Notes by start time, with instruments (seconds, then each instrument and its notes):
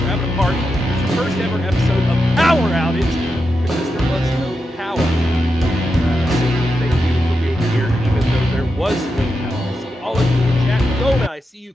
Already playing: picked electric bass B0, distorted electric guitar B1, string machine F#3 B3 D4
0.41 picked electric bass C#1, distorted electric guitar C#2, kick, crash
0.74 picked electric bass B0, distorted electric guitar B1, kick
1.06 picked electric bass F#1, distorted electric guitar F#2, snare, crash
1.72 picked electric bass B0, distorted electric guitar B1, kick, crash
2.36 picked electric bass E1, distorted electric guitar E2, snare, crash
3.01 picked electric bass E1, distorted electric guitar E2, string machine E3 F#4, kick, crash
3.34 picked electric bass E1, distorted electric guitar E2
3.67 snare, crash
3.99 picked electric bass C2, distorted electric guitar C3, kick
4.31 crash
4.96 picked electric bass E1, distorted electric guitar E2, snare, crash
5.61 picked electric bass F#1, distorted electric guitar F#2, kick, crash
5.93 picked electric bass E1, distorted electric guitar E2, kick
6.25 picked electric bass B1, distorted electric guitar B2, crash
6.30 snare
6.91 picked electric bass E1, distorted electric guitar E2, kick, crash
7.55 picked electric bass A1, distorted electric guitar A2
7.60 snare
7.73 high tom
7.89 mid tom
8.05 floor tom
8.21 picked electric bass B0, distorted electric guitar B1, string machine F#3 D4, kick, crash
8.53 picked electric bass B0, distorted electric guitar B1
8.86 snare, crash
9.18 picked electric bass G1, distorted electric guitar G2, kick
9.50 crash
10.14 picked electric bass B0, distorted electric guitar B1, crash
10.18 snare
10.79 picked electric bass C#1, distorted electric guitar C#2, kick, crash
10.83 string machine A3
11.12 picked electric bass B0, distorted electric guitar B1, kick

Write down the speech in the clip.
we're having a party. It's the first ever episode of Power Outage because there was no power. And uh, so thank you for being here, even though there was no power. I see all of you in the chat. Fiona, I see you.